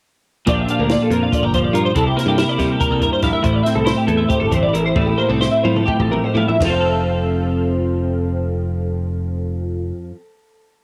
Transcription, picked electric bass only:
0, 0, Header, 1, 2, 480
1, 0, Start_track
1, 0, Key_signature, -1, "major"
1, 0, Tempo, 422833
1, 546, Time_signature, 7, 3, 24, 8
1, 4388, Tempo, 442804
1, 6308, Tempo, 481541
1, 7268, Tempo, 498339
1, 11349, End_track
2, 0, Start_track
2, 0, Title_t, "Picked electric bass"
2, 0, Program_c, 0, 34
2, 536, Note_on_c, 0, 34, 83
2, 725, Note_off_c, 0, 34, 0
2, 899, Note_on_c, 0, 38, 66
2, 1086, Note_off_c, 0, 38, 0
2, 1254, Note_on_c, 0, 41, 76
2, 1443, Note_off_c, 0, 41, 0
2, 1621, Note_on_c, 0, 31, 72
2, 1900, Note_off_c, 0, 31, 0
2, 1968, Note_on_c, 0, 43, 74
2, 2159, Note_off_c, 0, 43, 0
2, 2219, Note_on_c, 0, 36, 80
2, 2406, Note_off_c, 0, 36, 0
2, 2565, Note_on_c, 0, 43, 80
2, 2757, Note_off_c, 0, 43, 0
2, 2939, Note_on_c, 0, 48, 84
2, 3126, Note_off_c, 0, 48, 0
2, 3300, Note_on_c, 0, 36, 76
2, 3487, Note_off_c, 0, 36, 0
2, 3665, Note_on_c, 0, 34, 76
2, 3757, Note_off_c, 0, 34, 0
2, 3908, Note_on_c, 0, 33, 83
2, 4093, Note_off_c, 0, 33, 0
2, 4262, Note_on_c, 0, 36, 77
2, 4448, Note_off_c, 0, 36, 0
2, 4620, Note_on_c, 0, 40, 91
2, 4800, Note_off_c, 0, 40, 0
2, 4978, Note_on_c, 0, 31, 70
2, 5250, Note_off_c, 0, 31, 0
2, 5335, Note_on_c, 0, 33, 82
2, 5518, Note_off_c, 0, 33, 0
2, 5572, Note_on_c, 0, 33, 82
2, 5759, Note_off_c, 0, 33, 0
2, 5937, Note_on_c, 0, 36, 74
2, 6128, Note_off_c, 0, 36, 0
2, 6319, Note_on_c, 0, 45, 81
2, 6495, Note_off_c, 0, 45, 0
2, 6667, Note_on_c, 0, 33, 75
2, 6849, Note_off_c, 0, 33, 0
2, 7019, Note_on_c, 0, 45, 74
2, 7114, Note_off_c, 0, 45, 0
2, 7272, Note_on_c, 0, 29, 71
2, 10457, Note_off_c, 0, 29, 0
2, 11349, End_track
0, 0, End_of_file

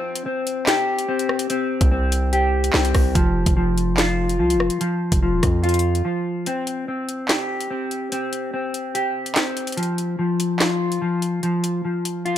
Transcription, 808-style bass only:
0, 0, Header, 1, 2, 480
1, 0, Start_track
1, 0, Tempo, 413793
1, 1739, Time_signature, 4, 2, 24, 8
1, 14360, End_track
2, 0, Start_track
2, 0, Title_t, "808-style bass"
2, 0, Program_c, 0, 38
2, 2099, Note_on_c, 0, 36, 101
2, 3136, Note_off_c, 0, 36, 0
2, 3177, Note_on_c, 0, 36, 110
2, 3408, Note_off_c, 0, 36, 0
2, 3418, Note_on_c, 0, 36, 109
2, 3649, Note_off_c, 0, 36, 0
2, 3657, Note_on_c, 0, 29, 110
2, 4004, Note_off_c, 0, 29, 0
2, 4018, Note_on_c, 0, 29, 102
2, 5098, Note_on_c, 0, 36, 99
2, 5115, Note_off_c, 0, 29, 0
2, 5278, Note_on_c, 0, 29, 101
2, 5296, Note_off_c, 0, 36, 0
2, 5449, Note_off_c, 0, 29, 0
2, 5938, Note_on_c, 0, 29, 108
2, 6179, Note_on_c, 0, 27, 100
2, 6196, Note_off_c, 0, 29, 0
2, 6293, Note_off_c, 0, 27, 0
2, 6298, Note_on_c, 0, 41, 101
2, 6989, Note_off_c, 0, 41, 0
2, 14360, End_track
0, 0, End_of_file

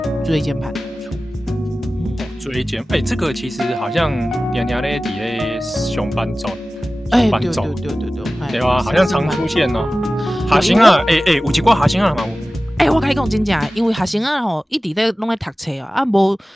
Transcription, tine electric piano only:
0, 0, Header, 1, 2, 480
1, 0, Start_track
1, 0, Key_signature, 6, "major"
1, 0, Tempo, 714286
1, 28, Time_signature, 4, 2, 24, 8
1, 9593, End_track
2, 0, Start_track
2, 0, Title_t, "Tine electric piano"
2, 0, Program_c, 0, 4
2, 25, Note_on_c, 0, 56, 56
2, 27, Note_on_c, 0, 61, 64
2, 27, Note_on_c, 0, 73, 80
2, 32, Note_on_c, 0, 65, 60
2, 721, Note_off_c, 0, 73, 0
2, 724, Note_off_c, 0, 61, 0
2, 959, Note_off_c, 0, 56, 0
2, 963, Note_off_c, 0, 65, 0
2, 986, Note_on_c, 0, 58, 52
2, 991, Note_on_c, 0, 59, 48
2, 994, Note_on_c, 0, 66, 57
2, 1680, Note_off_c, 0, 58, 0
2, 1682, Note_off_c, 0, 59, 0
2, 1684, Note_off_c, 0, 66, 0
2, 1945, Note_on_c, 0, 56, 55
2, 1949, Note_on_c, 0, 58, 54
2, 1954, Note_on_c, 0, 65, 57
2, 2417, Note_on_c, 0, 77, 102
2, 2425, Note_off_c, 0, 65, 0
2, 2433, Note_on_c, 0, 65, 76
2, 2879, Note_off_c, 0, 56, 0
2, 2882, Note_off_c, 0, 58, 0
2, 2884, Note_off_c, 0, 65, 0
2, 2898, Note_on_c, 0, 78, 96
2, 2904, Note_on_c, 0, 56, 51
2, 2907, Note_on_c, 0, 61, 45
2, 2912, Note_on_c, 0, 63, 56
2, 2914, Note_on_c, 0, 66, 75
2, 2917, Note_off_c, 0, 77, 0
2, 3599, Note_off_c, 0, 56, 0
2, 3600, Note_off_c, 0, 61, 0
2, 3603, Note_off_c, 0, 63, 0
2, 3604, Note_off_c, 0, 66, 0
2, 3621, Note_on_c, 0, 75, 81
2, 3636, Note_on_c, 0, 63, 64
2, 3645, Note_off_c, 0, 78, 0
2, 3847, Note_off_c, 0, 75, 0
2, 3856, Note_off_c, 0, 63, 0
2, 3859, Note_on_c, 0, 73, 77
2, 3865, Note_on_c, 0, 56, 56
2, 3870, Note_on_c, 0, 61, 61
2, 3872, Note_on_c, 0, 65, 57
2, 4799, Note_off_c, 0, 56, 0
2, 4803, Note_off_c, 0, 65, 0
2, 4820, Note_on_c, 0, 58, 50
2, 4825, Note_on_c, 0, 59, 52
2, 4829, Note_on_c, 0, 66, 53
2, 5276, Note_off_c, 0, 73, 0
2, 5280, Note_off_c, 0, 58, 0
2, 5282, Note_off_c, 0, 59, 0
2, 5283, Note_off_c, 0, 61, 0
2, 5284, Note_off_c, 0, 66, 0
2, 5302, Note_on_c, 0, 59, 60
2, 5305, Note_on_c, 0, 63, 51
2, 5309, Note_on_c, 0, 65, 59
2, 5761, Note_off_c, 0, 59, 0
2, 5762, Note_off_c, 0, 63, 0
2, 5764, Note_off_c, 0, 65, 0
2, 5783, Note_on_c, 0, 56, 50
2, 5788, Note_on_c, 0, 58, 47
2, 5791, Note_on_c, 0, 65, 57
2, 6021, Note_on_c, 0, 68, 90
2, 6262, Note_on_c, 0, 70, 96
2, 6272, Note_off_c, 0, 68, 0
2, 6422, Note_on_c, 0, 66, 91
2, 6430, Note_off_c, 0, 70, 0
2, 6478, Note_off_c, 0, 56, 0
2, 6481, Note_off_c, 0, 58, 0
2, 6483, Note_off_c, 0, 65, 0
2, 6573, Note_off_c, 0, 66, 0
2, 6582, Note_on_c, 0, 68, 88
2, 6733, Note_off_c, 0, 68, 0
2, 6741, Note_on_c, 0, 68, 82
2, 6743, Note_on_c, 0, 56, 51
2, 6745, Note_on_c, 0, 61, 47
2, 6750, Note_on_c, 0, 63, 52
2, 6898, Note_on_c, 0, 66, 81
2, 6909, Note_off_c, 0, 68, 0
2, 7060, Note_on_c, 0, 65, 75
2, 7068, Note_off_c, 0, 66, 0
2, 7217, Note_on_c, 0, 66, 84
2, 7229, Note_off_c, 0, 65, 0
2, 7371, Note_off_c, 0, 66, 0
2, 7379, Note_on_c, 0, 70, 96
2, 7438, Note_off_c, 0, 56, 0
2, 7439, Note_off_c, 0, 61, 0
2, 7442, Note_off_c, 0, 63, 0
2, 7701, Note_on_c, 0, 56, 51
2, 7705, Note_on_c, 0, 61, 52
2, 7708, Note_on_c, 0, 65, 55
2, 8397, Note_off_c, 0, 56, 0
2, 8399, Note_off_c, 0, 61, 0
2, 8401, Note_off_c, 0, 65, 0
2, 8557, Note_off_c, 0, 70, 0
2, 8662, Note_on_c, 0, 58, 57
2, 8665, Note_on_c, 0, 59, 49
2, 8669, Note_on_c, 0, 66, 61
2, 9010, Note_off_c, 0, 58, 0
2, 9012, Note_off_c, 0, 59, 0
2, 9014, Note_off_c, 0, 66, 0
2, 9593, End_track
0, 0, End_of_file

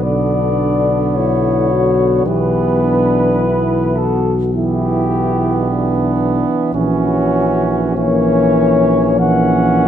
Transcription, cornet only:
0, 0, Header, 1, 2, 480
1, 0, Start_track
1, 0, Tempo, 1115242
1, 978, Time_signature, 4, 2, 24, 8
1, 2901, Tempo, 1224490
1, 3861, Tempo, 1153846
1, 4147, End_track
2, 0, Start_track
2, 0, Title_t, "Cornet"
2, 0, Program_c, 0, 56
2, 14, Note_on_c, 0, 74, 53
2, 493, Note_on_c, 0, 73, 51
2, 500, Note_off_c, 0, 74, 0
2, 967, Note_off_c, 0, 73, 0
2, 970, Note_on_c, 0, 71, 57
2, 1706, Note_on_c, 0, 69, 51
2, 1712, Note_off_c, 0, 71, 0
2, 1864, Note_off_c, 0, 69, 0
2, 1940, Note_on_c, 0, 67, 51
2, 2640, Note_off_c, 0, 67, 0
2, 2896, Note_on_c, 0, 66, 53
2, 3380, Note_on_c, 0, 73, 61
2, 3385, Note_off_c, 0, 66, 0
2, 3860, Note_on_c, 0, 78, 62
2, 3866, Note_off_c, 0, 73, 0
2, 4147, Note_off_c, 0, 78, 0
2, 4147, End_track
0, 0, End_of_file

